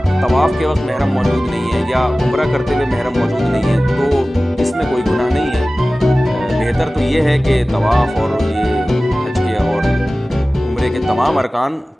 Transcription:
X:1
M:4/4
L:1/8
Q:"Swing" 1/4=251
K:Dmix
V:1 name="Accordion"
f g e d2 z2 ^c | (3d =f a d' c' b c' (3b a b | c' e a c' b d f a | b2 g e =f e d B- |
B2 z4 z =f | f A c e f g a b | c' ^d f a b _b a g | f2 z6 |
z g a f e3 f- | f2 z b c' a f2- | f g3 z4 | z8 |]
V:2 name="Violin"
z8 | z8 | z8 | z8 |
z8 | z8 | z8 | z8 |
z8 | z8 | z8 | z4 f A c z |]
V:3 name="Steel-string acoustic guitar"
[D,A,CFA] z [D,A,CFA] [CFA] [D,A,CFA] z [D,A,CFA] z | [D,=F,B,DG] z [D,F,B,DG] [B,G] [D,F,B,DG] z [D,F,B,DG] z | [D,A,CFA] z [D,A,CFA] [CFA] [D,A,CFA] z [D,A,CFA] z | [D,=F,B,DG] z [D,F,B,DG] [DG] [D,F,B,DG] z [D,F,B,DG] z |
[D,=F,B,DG] z [D,F,B,DG] [B,DG] [D,F,B,DG] z [D,F,B,DG] z | [D,A,CFA] z [D,A,CFA] [CFA] [D,A,CFA] z [D,A,CFA] z | [B,,F,A,^DF] z [B,,F,A,DF] [A,DF] [B,,F,A,DF] z [B,,F,A,DF] z | [E,B,DG] z [E,B,DG] [B,DG] [E,B,DG] z [E,B,DG] z |
[^C,E,A,^CG] z [C,E,A,CG] [A,CG] [C,E,A,CG] z [C,E,A,CG] z | [D,A,CFA] z [D,A,CFA] [CFA] [D,A,CFA] z [D,A,CFA] z | [E,B,DG] z [E,B,DG] [B,DG] [^C,E,A,^CG] z [C,E,A,CG] z | [D,A,CFA] z [D,A,CFA] [CFA] [D,A,CFA] z [D,A,CFA] z |]
V:4 name="Upright bass" clef=bass
F,,2 E,,2 D,,2 A,,2 | G,,2 D,,2 =F,,2 E,,2 | D,,2 C,, z B,,,2 A,,,2 | G,,, z A,,,2 B,,,2 C,,2 |
D,,2 E,,2 =F,,2 E,,2 | D,,2 F,, z E,, z D,,2 | B,,,2 C,,2 A,,, z B,,,2 | E,,, z G,,,2 C,,2 B,,,2 |
A,,,2 ^C,, z F,,2 E,,2 | D,,2 B,,2 A,,2 F,,2 | E,,2 B,,,2 A,,,2 ^C,,2 | D,,2 E,,2 F,,2 G,,2 |]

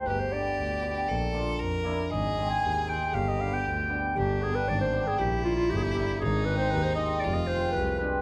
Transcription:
X:1
M:2/4
L:1/16
Q:1/4=117
K:none
V:1 name="Clarinet"
B c d6- | d4 z4 | _e3 _a3 g2 | f _e f g4- g |
G2 _A B d c2 A | G2 F F G/2 _A/2 G G2 | _A2 B c B c _e2 | d _e c2 B2 B2 |]
V:2 name="Violin"
G8 | A4 _B4 | _A8 | G6 z2 |
D8 | E8 | _E8 | F6 z2 |]
V:3 name="Hammered dulcimer"
z2 [B,DG] z3 [B,DG] z | z2 [_B,DF] z3 [B,DE] z | z2 [C_E_A] z3 [CEA] z | z2 [B,DG] z3 [B,DG] z |
z2 [B,DG] z3 [B,DG] z | z2 [_B,DF] z3 [B,DE] z | z2 [_A,C_E] z3 [A,CE] z | z2 [_A,CF] z3 [A,CD] z |]
V:4 name="Double bass" clef=bass
G,,,4 D,,4 | _B,,,4 F,,4 | _A,,,4 _E,,4 | G,,,4 D,,4 |
G,,,4 _A,,,4 | _B,,,4 G,,,4 | _A,,,4 _E,,4 | F,,,4 C,,4 |]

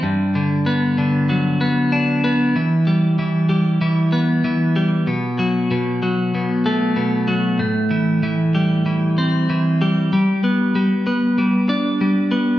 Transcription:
X:1
M:4/4
L:1/8
Q:1/4=95
K:Em
V:1 name="Clean electric guitar" clef=bass
G,, D, B, D, F, B, D B, | E, G, E, G, E, B, E, G, | B,, F, B,, F, B,, A, B,, F, | A,, E, E, G, E, C E, G, |
G, B, G, B, G, D G, B, |]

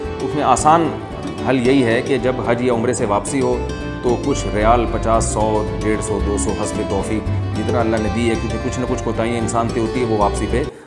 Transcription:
X:1
M:4/4
L:1/16
Q:"Swing" 1/4=224
K:G
V:1 name="Steel-string acoustic guitar"
A2 G12 z2 | z3/2 D/2 E2 F4 B4 A2 G2- | G12- G2 z2 | B2 A4 c6 c2 d2- |
d6 z8 z2 | B2 A4 ^c4 A6 | c2 d2 e2 d4 z6 | B2 A4 c6 c2 d2- |
d6 z8 z2 | B2 A4 z2 G2 B4 F2 |]
V:2 name="Violin"
F12 E2 G2 | F8 E4 F4 | E4 D2 F2 E2 D4 z2 | D16 |
=F16 | E12 F4 | E8 D4 E2 F2 | G16 |
=F8 G8 | F16 |]
V:3 name="Steel-string acoustic guitar"
[E,G,CEA]2 z2 [E,G,CEA]2 z2 [E,G,CEA]2 z2 [E,G,CEA]2 [CEA]2 | [D,F,A,DF]2 z2 [D,F,A,DF]2 z2 [D,F,A,DF]2 z2 [D,F,A,DF]2 [A,DF]2 | [D,F,B,DG]2 z2 [D,F,B,DG]2 z2 [D,F,B,DG]2 z2 [D,F,B,DG]2 [B,DG]2 | [=F,CDA]2 z2 [F,CDA]2 z2 [F,CDA]2 z2 [F,CDA]2 [CDA]2 |
[D,=F,B,DG]2 z2 [D,F,B,DG]2 z2 [D,F,B,DG]2 z2 [D,F,B,DG]2 [B,DG]2 | [E,G,^CEA]2 z2 [E,G,CEA]2 z2 [E,G,CEA]2 z2 [E,G,CEA]2 [CEA]2 | [D,A,CFA]2 z2 [D,A,CFA]2 z2 [D,A,CFA]2 z2 [D,A,CFA]2 [CFA]2 | [=F,CEA]2 z2 [F,CEA]2 z2 [F,CEA]2 z2 [F,CEA]2 [CEA]2 |
[=F,_B,DG]2 z2 [F,B,DG]2 z2 [F,B,DG]2 z2 [F,B,DG]2 [B,DG]2 | [D,F,B,DG]2 z2 [D,F,B,DG]2 z2 [D,F,B,DG]2 z2 [D,F,B,DG]2 [B,DG]2 |]
V:4 name="Steel-string acoustic guitar"
[E,G,CEA]2 z2 [E,G,CEA]2 z2 [E,G,CEA]2 z2 [E,G,CEA]2 z2 | [D,A,DFA]2 z2 [D,A,DFA]2 z2 [D,A,DFA]2 z2 [D,A,DFA]2 z2 | [D,F,B,DG]2 z2 [D,F,B,DG]2 z2 [D,F,B,DG]2 z2 [D,F,B,DG]2 z2 | [=F,CDA]2 z2 [F,CDA]2 z2 [F,CDA]2 z2 [F,CDA]2 z2 |
[D,=F,B,DG]2 z2 [D,F,B,DG]2 z2 [D,F,B,DG]2 z2 [D,F,B,DG]2 z2 | [E,G,^CEA]2 z2 [E,G,CEA]2 z2 [E,G,CEA]2 z2 [E,G,CEA]2 z2 | [D,A,CFA]2 z2 [D,A,CFA]2 z2 [D,A,CFA]2 z2 [D,A,CFA]2 z2 | [=F,CEA]2 z2 [F,CEA]2 z2 [F,CEA]2 z2 [F,CEA]2 z2 |
[=F,_B,DG]2 z2 [F,B,DG]2 z2 [F,B,DG]2 z2 [F,B,DG]2 z2 | [D,F,B,DG]2 z2 [D,F,B,DG]2 z2 [D,F,B,DG]2 z2 [D,F,B,DG]2 z2 |]
V:5 name="Upright bass" clef=bass
E,,8 A,,8 | D,,8 A,,,8 | G,,,4 A,,,4 G,,,4 F,,,4 | A,,,4 C,,4 B,,,4 A,,,4 |
G,,,4 =F,,,4 G,,,4 B,,,4 | A,,,4 G,,,4 A,,,4 ^C,,4 | D,,4 F,,4 A,,4 G,,4 | =F,,4 E,,4 D,,4 C,,4 |
=F,,,2 z2 G,,,4 _B,,,4 A,,,4 | G,,,4 A,,,4 B,,,4 C,,2 z2 |]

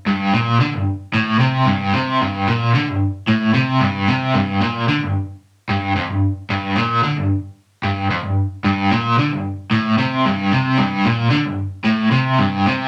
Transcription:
X:1
M:4/4
L:1/16
Q:1/4=112
K:Gm
V:1 name="Overdriven electric guitar" clef=bass
G,,2 B,,2 D, G,,2 z A,,2 C,2 G,,2 C,2 | G,,2 B,,2 D, G,,2 z A,,2 C,2 G,,2 C,2 | G,,2 B,,2 D, G,,2 z3 G,,2 F,, G,,2 z | G,,2 B,,2 D, G,,2 z3 G,,2 F,, G,,2 z |
G,,2 B,,2 D, G,,2 z A,,2 C,2 G,,2 C,2 | G,,2 B,,2 D, G,,2 z A,,2 C,2 G,,2 C,2 |]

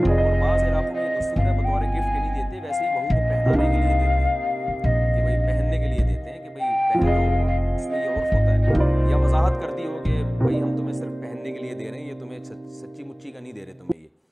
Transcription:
X:1
M:4/4
L:1/16
Q:"Swing 16ths" 1/4=69
K:Cm
V:1 name="Flute"
e4 e2 f g a3 z f2 e2 | f6 e6 z2 g2 | f2 f2 e3 e c6 z2 | z16 |]
V:2 name="Upright piano"
[F,CAde]16 | [C,B,DEe]16 | [F,CAe]8 [C,B,EFd]8 | [C,B,Ed]16 |]
V:3 name="Upright bass" clef=bass
F,,,4 z2 G,,,4- G,,, z3 B,,,2 | C,,4 z2 B,,,4- B,,, B,,, z4 | F,,,4 z2 A,,,2 C,,4 z2 B,,,2 | z16 |]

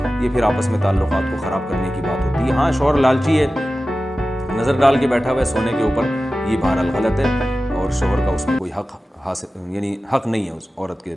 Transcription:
X:1
M:4/4
L:1/8
Q:1/4=196
K:G
V:1 name="Grand piano"
[B,,B,B]2 [D,DF] [B,,B,B]2 [D,DF]2 [C,Cc]- | [C,Cc] [F,FA]2 [F,FA]2 [F,FA]2 [E,EG] | [C,Cc]2 [E,EG] [C,Cc]2 [E,EG]2 [C,Cc]- | [C,Cc] [F,FA]2 [F,FA]2 [F,FA]2 [D,DF] |
[B,,B,B]2 [D,DF]2 [B,,B,B] [D,DF]2 [C,Cc]- | [C,Cc] [G,GA]2 [C,Cc]2 [G,GA]2 [B,,B,B] | [B,,B,B]2 [D,DF]2 [B,,B,B] [D,DF]2 [C,Cc] |]
V:2 name="Upright bass" clef=bass
G,,,3 G,,3 D,,2- | D,,3 A,,,3 C,,2- | C,,3 G,,3 D,,2- | D,,3 A,,,2 A,,, G,,,2- |
G,,,3 D,,3 D,,2- | D,,3 A,,,2 A,,, G,,,2- | G,,,3 B,,,3 D,,2 |]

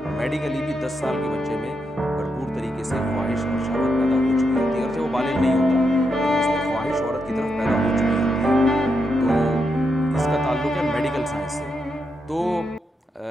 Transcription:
X:1
M:3/4
L:1/16
Q:1/4=70
K:Gm
V:1 name="Grand piano"
D,,4 [G,A,D]4 [D,,^F,A,D]4 | [G,,,G,,]4 [GBd]4 [GBd]4 | [^F,,,^F,,]4 [Ad]4 [Ad]4 | [G,,,G,,]4 [Gdg]4 [E,,Gdg]4 |
[D,,Ad^f]12 |]
V:2 name="Cello"
E4 D4 z2 A,2 | B,4 C4 B, A, B, D | C4 D4 z2 A,2 | B,4 C D B, C B,2 C2 |
D8 z2 A,2 |]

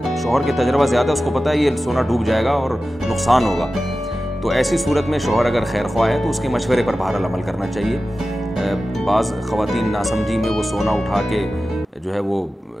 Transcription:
X:1
M:4/4
L:1/16
Q:1/4=81
K:A
V:1 name="Steel-string acoustic guitar"
F2 F2 G4 A6 z2 | c2 e2 d4 c2 c2 c4 | A8 z8 | A4 B2 c2 ^d2 c2 B4 |]
V:2 name="Nylon-string guitar"
[E,B,DA]2 [E,B,DA] [B,DA] [E,B,D]2 [E,B,D]3 [B,DA] [E,B,DA]2 [E,B,DA]3 [B,DA] | [F,,C,F,A,CA]2 [F,A,CA] [F,A,CA] [F,,C,F,A,CA] [F,A,CA] [F,A,A]3 [F,A,CA] [F,A,CA]2 [F,,C,F,A,CA]3 [F,A,CA] | [A,,E,F,A,CA]3 [F,A,CA] [A,,E,F,A,CA] [F,A,CA] [F,A,CA]3 [F,A,CA] [F,A,CA]2 [A,,E,F,A,CA]2 [B,,F,A,^DA]2- | [B,,F,A,^DA]3 [A,DA] [B,,F,A,DA] [A,DA] [F,A,DA]3 [A,DA] [F,A,DA]2 [B,,F,A,DA]3 [A,DA] |]
V:3 name="Analog synth bass" clef=bass
E,,6 E,,4 E,,6 | F,,,6 F,,,4 F,,,4 G,,,2 | A,,,6 A,,,4 A,,,4 B,,,2- | B,,,6 B,,,4 B,,,4 ^D,,2 |]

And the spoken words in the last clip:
شوہر کے تجربہ زیادہ ہے اس کو پتہ ہے یہ سونا ڈوب جائے گا اور نقصان ہوگا تو ایسی صورت میں شوہر اگر خیر خواہ ہے تو اس کے مشورے پر بہرحال عمل کرنا چاہیے بعض خواتین نہ سمجھی میں وہ سونا اٹھا کے جو ہے وہ